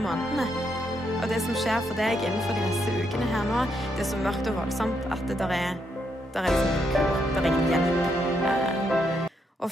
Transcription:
0.00 2.06 C4 medium
0.00 0.11 G4 soft
0.00 0.10 C5 medium
0.00 0.10 G5 medium
0.08 2.07 F1 medium
0.08 2.06 F2 medium
0.08 2.03 F2 medium
0.08 2.03 A3 medium
0.08 1.01 C5 medium
0.08 1.00 C6 medium
0.56 1.34 C4 medium
1.04 1.85 A4 soft
1.04 2.07 A4 medium
1.04 2.06 A5 medium
1.55 2.06 C5 soft
2.06 3.11 G1 soft
2.06 3.10 G2 medium
2.06 3.11 G2 medium
2.06 3.13 F3 soft
2.06 3.13 B3 medium
2.06 3.13 G#4 medium
2.06 3.11 G#5 medium
2.60 3.09 F4 soft
2.60 3.10 G#4 soft
3.12 6.42 C2 medium
3.12 6.26 C2 soft
3.12 6.26 C3 medium
3.12 6.22 E3 medium
3.12 6.22 C4 medium
3.12 4.22 D4 medium
3.12 4.25 D5 medium
3.68 4.59 C4 soft
4.25 5.39 C4 soft
4.25 5.16 G4 soft
4.25 5.38 C5 medium
4.83 5.72 C5 soft
5.39 6.26 E5 medium
5.96 6.46 C5 soft
6.45 7.28 C2 medium
6.45 9.28 C2 medium
6.45 9.28 C3 medium
6.45 6.92 E3 medium
6.45 6.93 E3 medium
6.45 6.69 G3 medium
6.45 9.28 C4 medium
6.45 6.63 C4 medium
6.45 9.28 C4 medium
6.45 6.93 E4 medium
6.45 6.63 G4 medium
6.45 9.28 G4 medium
6.45 6.62 C5 medium
6.45 6.92 C5 medium
6.45 9.28 C5 medium
6.45 6.97 E5 medium
6.45 6.92 E5 medium
6.45 concert bass drum medium
6.45 crash medium
6.72 6.96 C4 medium
6.94 7.43 D3 medium
6.94 7.45 D3 medium
6.94 7.75 C4 medium
6.94 7.13 C4 medium
6.94 7.41 D4 medium
6.94 7.21 E4 medium
6.94 7.12 G4 medium
6.94 7.10 C5 medium
6.94 7.41 D5 medium
6.94 7.47 D5 medium
6.94 7.45 D5 medium
7.22 7.45 G4 medium
7.44 7.69 E3 medium
7.44 7.62 C4 soft
7.44 7.67 E4 medium
7.44 7.70 E4 medium
7.44 7.60 G4 medium
7.44 7.60 C5 medium
7.44 8.24 C5 medium
7.44 7.67 E5 medium
7.44 7.69 E5 medium
7.44 7.71 E5 medium
7.68 8.42 F3 medium
7.68 7.94 C4 medium
7.68 8.41 F5 medium
7.68 8.42 F5 medium
7.68 8.39 F5 medium
7.72 8.44 F3 medium
7.72 8.40 F4 medium
7.93 8.19 G3 medium
7.93 8.09 C4 medium
7.93 8.09 G4 medium
7.93 8.43 G4 soft
7.93 8.09 C5 medium
8.20 8.43 C4 medium
8.41 8.90 G3 medium
8.41 8.92 G3 medium
8.41 8.59 C4 medium
8.41 8.67 E4 medium
8.41 8.57 G4 medium
8.41 8.88 G4 medium
8.41 8.57 C5 medium
8.41 8.88 E5 medium
8.41 8.91 G5 medium
8.41 9.19 G5 medium
8.41 8.89 G5 medium
8.70 8.92 G4 medium
8.89 9.28 E3 medium
8.89 9.06 C4 medium
8.89 9.28 E4 medium
8.89 9.15 E4 medium
8.89 9.05 G4 medium
8.89 9.28 C5 medium
8.89 9.06 C5 medium
8.89 9.28 E5 medium
9.14 9.28 C4 medium

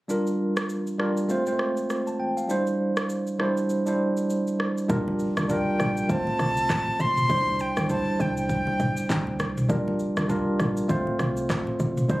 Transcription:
0.08 0.71 G3 medium
0.08 0.72 D4 medium
0.08 0.72 F4 medium
0.08 0.72 A#4 medium
0.08 shaker medium
0.27 shaker soft
0.57 cross-stick loud
0.57 shaker soft
0.69 shaker medium
0.87 shaker soft
0.98 1.29 G3 medium
0.98 1.29 D4 medium
0.98 1.29 F4 medium
0.98 1.30 A#4 medium
0.98 cross-stick medium
1.17 shaker medium
1.28 1.43 A3 medium
1.28 1.43 C4 medium
1.28 1.44 F4 medium
1.28 1.44 C5 loud
1.28 shaker medium
1.46 1.52 G#3 medium
1.46 2.17 C4 medium
1.46 2.18 F4 medium
1.46 2.18 C5 medium
1.46 shaker medium
1.52 2.20 A3 medium
1.59 cross-stick medium
1.77 shaker medium
1.90 cross-stick medium
1.90 shaker medium
2.07 2.19 A5 medium
2.07 shaker soft
2.20 2.36 G5 medium
2.37 2.66 F5 medium
2.37 shaker medium
2.48 3.11 G3 medium
2.48 3.12 D4 medium
2.48 3.12 E4 medium
2.48 3.13 C5 medium
2.48 shaker medium
2.67 shaker soft
2.97 cross-stick loud
2.97 shaker soft
3.10 shaker medium
3.27 shaker soft
3.38 3.70 G3 medium
3.38 3.71 D4 medium
3.38 3.71 E4 medium
3.38 3.71 C5 medium
3.38 cross-stick medium
3.57 shaker medium
3.69 shaker medium
3.86 4.57 G3 medium
3.86 4.57 D4 medium
3.86 4.58 E4 medium
3.86 4.58 C5 medium
3.86 shaker medium
4.17 shaker medium
4.30 shaker medium
4.47 shaker soft
4.60 cross-stick medium
4.78 shaker medium
4.88 5.28 A#1 loud
4.88 5.32 G3 medium
4.88 5.33 D4 medium
4.88 5.33 F4 medium
4.88 5.33 A#4 loud
4.88 kick loud
4.88 low conga medium
4.88 shaker medium
5.08 high conga medium
5.19 shaker soft
5.37 5.62 C2 medium
5.37 cross-stick loud
5.37 shaker medium
5.48 6.09 G3 medium
5.48 6.09 D4 medium
5.48 6.09 F4 medium
5.48 6.10 A#4 medium
5.48 6.12 G5 medium
5.48 kick loud
5.48 shaker medium
5.80 6.04 A#1 medium
5.80 cross-stick medium
5.80 low conga medium
5.80 shaker soft
5.97 shaker medium
6.08 6.34 A1 loud
6.08 7.06 A3 medium
6.08 7.06 C4 medium
6.08 7.07 F4 medium
6.08 7.07 C5 medium
6.08 7.02 A5 loud
6.08 kick loud
6.08 shaker medium
6.27 high conga medium
6.39 6.64 C2 loud
6.39 cross-stick medium
6.39 mid tom medium
6.39 high conga medium
6.39 shaker medium
6.57 shaker loud
6.70 6.94 A1 loud
6.70 kick medium
6.70 cross-stick medium
6.70 clap medium
6.70 low conga medium
6.70 shaker medium
6.87 high conga medium
7.00 7.24 A1 loud
7.00 7.62 C6 loud
7.00 high conga medium
7.00 shaker medium
7.17 mid tom medium
7.17 shaker medium
7.28 7.68 C2 loud
7.28 7.72 G3 medium
7.28 7.73 D4 medium
7.28 7.73 E4 medium
7.28 7.73 C5 medium
7.28 kick loud
7.28 low conga medium
7.28 shaker medium
7.48 high conga medium
7.59 7.90 G5 loud
7.59 shaker medium
7.77 8.02 D2 medium
7.77 cross-stick loud
7.77 shaker medium
7.88 8.73 G3 medium
7.88 8.73 D4 medium
7.88 8.74 E4 medium
7.88 8.74 C5 medium
7.88 8.22 A5 loud
7.88 kick loud
7.88 shaker medium
8.20 8.58 C2 loud
8.20 8.38 G5 medium
8.20 low conga medium
8.20 shaker soft
8.37 9.36 G5 medium
8.37 shaker medium
8.49 kick loud
8.49 shaker medium
8.67 high conga medium
8.80 9.04 G1 medium
8.80 mid tom medium
8.80 high conga medium
8.80 shaker medium
8.97 shaker loud
9.10 9.41 D2 loud
9.10 kick medium
9.10 clap medium
9.10 low conga medium
9.10 shaker medium
9.27 high conga medium
9.40 9.64 C2 loud
9.40 cross-stick loud
9.40 high conga medium
9.40 shaker medium
9.58 mid tom medium
9.58 shaker medium
9.68 10.08 A#1 loud
9.68 10.12 G3 medium
9.68 10.13 D4 medium
9.68 10.13 F4 medium
9.68 10.13 A#4 loud
9.68 kick loud
9.68 low conga medium
9.68 shaker medium
9.88 high conga medium
9.99 shaker soft
10.17 10.42 C2 medium
10.17 cross-stick loud
10.17 shaker medium
10.28 10.89 G3 medium
10.28 10.89 D4 medium
10.28 10.89 F4 medium
10.28 10.90 A#4 loud
10.28 kick medium
10.28 shaker medium
10.60 10.84 A#1 medium
10.60 cross-stick medium
10.60 low conga medium
10.60 shaker soft
10.77 shaker medium
10.88 11.14 A1 loud
10.88 11.86 A3 loud
10.88 11.86 C4 medium
10.88 11.87 F4 medium
10.88 11.87 C5 loud
10.88 kick loud
10.88 shaker medium
11.07 high conga medium
11.19 11.44 C2 medium
11.19 cross-stick loud
11.19 mid tom medium
11.19 high conga medium
11.19 shaker medium
11.37 shaker medium
11.50 11.74 A1 loud
11.50 kick medium
11.50 cross-stick medium
11.50 clap medium
11.50 low conga medium
11.50 shaker medium
11.67 high conga medium
11.80 12.04 A1 loud
11.80 high conga medium
11.80 shaker medium
11.97 mid tom loud
11.97 shaker medium
12.08 12.20 C2 loud
12.08 12.20 G3 medium
12.08 12.20 D4 medium
12.08 12.20 E4 medium
12.08 12.20 C5 loud
12.08 kick loud
12.08 low conga medium
12.08 shaker medium

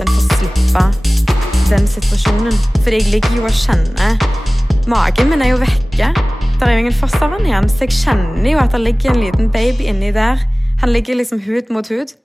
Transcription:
0.07 0.27 B1 loud
0.07 open hi-hat loud
0.07 high woodblock medium
0.19 closed hi-hat soft
0.19 shaker medium
0.31 kick loud
0.31 clap loud
0.31 closed hi-hat loud
0.31 shaker medium
0.44 closed hi-hat soft
0.44 shaker soft
0.56 0.76 B1 loud
0.56 open hi-hat medium
0.68 closed hi-hat soft
0.68 shaker medium
0.80 kick loud
0.80 closed hi-hat medium
0.80 shaker medium
0.93 closed hi-hat soft
0.93 shaker soft
1.04 1.25 A1 medium
1.04 open hi-hat loud
1.17 closed hi-hat soft
1.17 shaker medium
1.29 kick loud
1.29 clap loud
1.29 closed hi-hat loud
1.29 shaker medium
1.41 clap soft
1.41 closed hi-hat soft
1.41 shaker soft
1.53 1.64 B1 medium
1.53 open hi-hat medium
1.66 1.76 B1 loud
1.66 closed hi-hat soft
1.66 shaker medium
1.78 kick loud
1.78 closed hi-hat loud
1.90 closed hi-hat soft
2.02 2.22 E1 loud
2.02 open hi-hat loud
2.15 closed hi-hat soft
2.26 kick loud
2.26 clap loud
2.26 closed hi-hat loud
2.39 closed hi-hat soft
2.51 2.71 E1 loud
2.51 open hi-hat medium
2.63 closed hi-hat soft
2.75 kick loud
2.75 closed hi-hat medium
2.88 closed hi-hat soft
2.99 3.20 D1 medium
2.99 open hi-hat loud
3.12 closed hi-hat soft
3.24 kick loud
3.24 clap loud
3.24 closed hi-hat loud
3.37 closed hi-hat soft
3.48 3.59 E1 loud
3.48 open hi-hat medium
3.61 3.81 E1 medium
3.61 closed hi-hat soft
3.73 kick loud
3.73 closed hi-hat medium
3.85 closed hi-hat soft
3.97 4.18 E1 loud
3.97 open hi-hat loud
4.10 closed hi-hat soft
4.22 kick loud
4.22 clap loud
4.22 closed hi-hat medium
4.34 closed hi-hat soft
4.46 4.66 E1 loud
4.46 open hi-hat medium
4.58 closed hi-hat soft
4.70 kick loud
4.70 closed hi-hat medium
4.83 closed hi-hat soft
4.95 5.15 D1 medium
4.95 open hi-hat loud
5.07 closed hi-hat soft
5.19 kick loud
5.19 clap loud
5.19 closed hi-hat medium
5.32 closed hi-hat soft
5.43 5.54 E1 loud
5.43 open hi-hat loud
5.56 5.76 E1 medium
5.56 closed hi-hat soft
5.68 kick loud
5.68 closed hi-hat medium
5.80 closed hi-hat soft
5.92 6.13 E1 loud
5.92 open hi-hat loud
6.05 closed hi-hat soft
6.17 kick loud
6.17 clap loud
6.17 closed hi-hat medium
6.29 closed hi-hat soft
6.41 6.62 E1 loud
6.41 open hi-hat medium
6.54 closed hi-hat soft
6.65 kick loud
6.65 closed hi-hat medium
6.78 closed hi-hat soft
6.90 7.10 D1 medium
6.90 open hi-hat loud
7.02 closed hi-hat soft
7.14 kick loud
7.14 clap loud
7.14 closed hi-hat medium
7.27 closed hi-hat soft
7.39 7.49 E1 loud
7.39 open hi-hat medium
7.51 7.71 E1 medium
7.51 closed hi-hat soft
7.63 kick loud
7.63 closed hi-hat medium
7.75 closed hi-hat soft
7.87 8.08 E1 loud
7.87 open hi-hat loud
8.00 closed hi-hat soft
8.12 kick loud
8.12 clap loud
8.12 closed hi-hat medium
8.24 closed hi-hat soft
8.36 8.57 E1 loud
8.36 open hi-hat loud
8.49 closed hi-hat soft
8.61 kick loud
8.61 closed hi-hat medium
8.73 closed hi-hat soft
8.85 9.05 E1 medium
8.85 open hi-hat loud
8.97 closed hi-hat soft
9.09 kick loud
9.09 clap loud
9.09 closed hi-hat medium
9.22 closed hi-hat soft
9.34 11.00 E1 loud
9.34 kick loud
9.34 crash medium

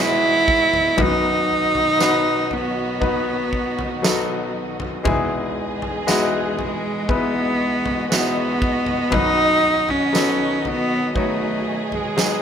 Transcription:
0.00 0.95 E2 medium
0.00 0.95 B2 medium
0.00 12.42 B2 medium
0.00 0.95 E3 medium
0.00 1.00 E3 medium
0.00 1.00 G3 medium
0.00 0.95 G#3 medium
0.00 1.00 G#3 medium
0.00 0.97 B3 medium
0.00 0.97 D#4 medium
0.00 0.94 E4 medium
0.00 1.03 E4 loud
0.00 0.97 F#4 medium
0.00 0.94 G#4 medium
0.00 0.98 B4 medium
0.00 0.93 D#5 medium
0.00 5.02 D#5 medium
0.48 kick loud
0.74 floor tom medium
0.96 5.01 B1 medium
0.96 5.01 F#2 medium
0.96 5.02 D#3 medium
0.96 1.94 F#3 medium
0.96 5.02 F#3 medium
0.96 1.94 B3 medium
0.96 1.95 D#4 medium
0.96 1.95 F#4 medium
0.96 5.02 F#4 medium
0.96 1.95 B4 medium
0.96 kick loud
0.96 floor tom loud
1.01 2.55 D#4 loud
1.75 floor tom medium
1.99 2.96 F#3 medium
1.99 2.96 B3 medium
1.99 2.96 D#4 medium
1.99 2.97 F#4 medium
1.99 2.97 B4 medium
1.99 snare loud
1.99 tambourine medium
2.51 4.56 B3 medium
2.51 floor tom medium
3.00 3.98 F#3 medium
3.00 3.98 B3 medium
3.00 3.98 D#4 medium
3.00 3.98 F#4 medium
3.00 3.98 B4 medium
3.00 kick medium
3.00 floor tom medium
3.53 kick medium
3.79 floor tom medium
4.02 5.00 F#3 medium
4.02 5.00 B3 medium
4.02 5.00 D#4 medium
4.02 5.00 F#4 medium
4.02 5.00 A4 medium
4.02 snare loud
4.02 tambourine medium
4.80 floor tom medium
5.03 9.08 E2 medium
5.03 9.08 B2 medium
5.03 9.07 E3 medium
5.03 6.01 G#3 medium
5.03 9.08 G#3 medium
5.03 6.01 B3 medium
5.03 6.01 D#4 medium
5.03 6.01 E4 medium
5.03 7.06 G#4 medium
5.03 6.02 G#4 medium
5.03 12.42 D#5 medium
5.03 kick loud
5.03 floor tom loud
5.82 floor tom medium
6.07 7.04 G#3 medium
6.07 7.04 B3 medium
6.07 7.04 D#4 medium
6.07 7.04 E4 medium
6.07 7.04 F#4 loud
6.07 snare medium
6.07 tambourine medium
6.58 7.10 G#3 medium
6.58 floor tom medium
7.07 8.05 G#3 medium
7.07 8.10 B3 loud
7.07 8.05 B3 medium
7.07 8.05 D#4 medium
7.07 8.06 E4 medium
7.07 11.11 F#4 medium
7.07 8.06 B4 medium
7.07 kick medium
7.07 floor tom medium
7.86 floor tom medium
8.10 9.07 G#3 medium
8.10 9.07 B3 medium
8.10 9.15 B3 medium
8.10 9.07 D#4 medium
8.10 9.07 E4 medium
8.10 9.07 F#4 medium
8.10 snare loud
8.10 tambourine medium
8.62 kick loud
8.86 floor tom medium
9.10 12.42 B1 medium
9.10 12.42 F#2 medium
9.10 12.42 D#3 medium
9.10 10.08 F#3 medium
9.10 12.42 F#3 medium
9.10 10.08 B3 medium
9.10 10.08 D#4 medium
9.10 9.91 D#4 loud
9.10 10.08 F#4 medium
9.10 10.08 B4 medium
9.10 kick loud
9.10 floor tom loud
9.89 10.69 C#4 loud
9.89 floor tom medium
10.13 11.10 F#3 medium
10.13 11.10 B3 medium
10.13 11.10 D#4 medium
10.13 11.10 F#4 medium
10.13 11.10 A4 medium
10.13 snare medium
10.13 tambourine medium
10.65 11.17 B3 loud
10.65 floor tom medium
11.15 12.12 F#3 medium
11.15 11.96 A3 medium
11.15 12.12 B3 medium
11.15 12.12 D#4 medium
11.15 12.12 F#4 medium
11.15 12.42 G#4 medium
11.15 12.12 C#5 medium
11.15 kick medium
11.92 12.42 G#3 medium
11.92 floor tom medium
12.16 12.42 F#3 medium
12.16 12.42 B3 medium
12.16 12.42 D#4 medium
12.16 12.42 F#4 medium
12.16 12.42 G#4 medium
12.16 snare loud
12.16 tambourine medium

